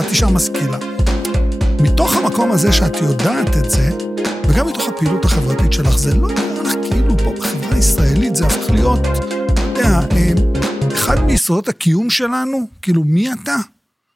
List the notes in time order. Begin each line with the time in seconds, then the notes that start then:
Already playing: G#3 C4 G4 G#4 A#4
0.01 snare, clap, closed hi-hat, cowbell
0.19 kick, closed hi-hat
0.28 G#3 C#4 F4 B4, closed hi-hat
0.35 C5
0.46 closed hi-hat
0.54 C#4 F4 C5, closed hi-hat, cowbell
0.73 closed hi-hat
0.81 C#4 F4 C5, closed hi-hat
0.99 kick, closed hi-hat
1.07 G#3 C#4 F4 C5, snare, clap, closed hi-hat, cowbell
1.25 C#4 F4 C5, closed hi-hat
1.34 kick, closed hi-hat, cowbell
1.52 closed hi-hat
1.61 kick, snare, closed hi-hat, cowbell
1.78 G#3 C#4 F4 C5, closed hi-hat
1.87 kick, closed hi-hat
2.05 C#4 F4 C5, closed hi-hat
2.13 G#3 C#4 F4 C5, snare, clap, closed hi-hat, cowbell
2.32 closed hi-hat
2.40 G#3 C#4 F4 C5, closed hi-hat
2.59 closed hi-hat
2.67 G#3 D#4 F4 G#4 C5, kick, closed hi-hat, cowbell
2.85 closed hi-hat
2.93 D#4 F4 G#4, closed hi-hat
3.11 closed hi-hat
3.20 snare, clap, closed hi-hat, cowbell
3.37 D#4 F4 G#4, closed hi-hat
3.47 G#3 D#4 F4 C5, kick, closed hi-hat, cowbell
3.64 closed hi-hat
3.73 kick, snare, closed hi-hat, cowbell
3.91 G#3 D#4 F4 A#4, closed hi-hat
4.00 closed hi-hat
4.17 D#4 F4 G#4, closed hi-hat
4.25 D#5 G#5, snare, clap, closed hi-hat, cowbell
4.44 kick, closed hi-hat
4.53 F5 A#5, closed hi-hat
4.71 G5 C6, closed hi-hat
4.79 C#4 G#4 A#4, closed hi-hat, cowbell
4.97 closed hi-hat
5.06 C#4 G#4 A#4, closed hi-hat, cowbell
5.23 kick, closed hi-hat
5.31 G#3 C#4 F4 A#4, snare, clap, closed hi-hat, cowbell
5.50 C#4 G#4 A#4, closed hi-hat
5.59 kick, closed hi-hat, cowbell
5.76 closed hi-hat
5.85 kick, snare, closed hi-hat, cowbell
6.03 G#3 C#4 F4 A#4, closed hi-hat
6.11 kick, closed hi-hat
6.29 C#4 G#4 A#4, closed hi-hat
6.37 G#3 C#4 F4 A#4, snare, clap, closed hi-hat, cowbell
6.56 closed hi-hat
6.65 G#3 C#4 F4 G#4 A#4, closed hi-hat
6.83 closed hi-hat
6.91 G#1 G#3 C4 G4 A#4, kick, closed hi-hat, cowbell
7.10 closed hi-hat
7.18 C4 G4 A#4, closed hi-hat
7.36 closed hi-hat
7.44 snare, clap, closed hi-hat, cowbell
7.62 C4 G4 A#4, closed hi-hat
7.70 G1 G#3 C4 G4 A#4, kick, closed hi-hat, cowbell
7.89 closed hi-hat
7.98 A#1, kick, snare, closed hi-hat, cowbell
8.15 G#3 C4 G4 A#4, closed hi-hat
8.24 C5 F5, closed hi-hat
8.42 G#1 C4 G4 A#4, closed hi-hat
8.50 A#4 D#5, snare, clap, closed hi-hat, cowbell
8.69 G#2 G4 C5, kick, closed hi-hat
8.77 C#2 G#3 C#4 F4 C5, closed hi-hat
8.96 closed hi-hat
9.04 C#4 F4 C5, closed hi-hat, cowbell
9.22 closed hi-hat
9.31 C#4 F4 C5, closed hi-hat
9.49 kick, closed hi-hat
9.57 G#3 C#4 F4 C5, snare, clap, closed hi-hat, cowbell
9.75 C#4 F4 C5, closed hi-hat
9.84 C#2, kick, closed hi-hat, cowbell
10.02 closed hi-hat
10.10 D#2, kick, snare, closed hi-hat, cowbell
10.28 G#3 C#4 F4 G#4, closed hi-hat
10.37 F4 A#4, kick, closed hi-hat
10.54 C#2 C#4 F4 G4 C5, closed hi-hat
10.63 snare, clap, closed hi-hat, cowbell
10.81 C#3 G#4 C#5, closed hi-hat
10.90 C#4 F4 A#4 C5 D#5, closed hi-hat
11.08 E1 C5 F5, closed hi-hat
11.16 F1 G#3 D#4 F4 G#4 C5, kick, closed hi-hat, cowbell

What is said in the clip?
את אישה משכילה. מתוך המקום הזה שאת יודעת את זה, וגם מתוך הפעילות החברתית שלך, זה לא נראה לך כאילו פה בחברה הישראלית זה הפך להיות, לא יודע, אה, אחד מיסודות הקיום שלנו, כאילו, מי אתה?